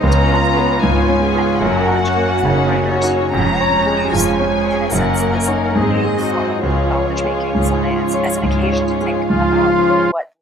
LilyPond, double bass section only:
\new Staff \with { instrumentName = "Double bass section" } { \clef bass \time 4/4 \key des \major \tempo 4 = 71 des,4 des,4 ges,,4 ges,,4 | f,,4 f,,4 ges,,4 aes,,4 | des,4 des,4 des,4 des,4 | }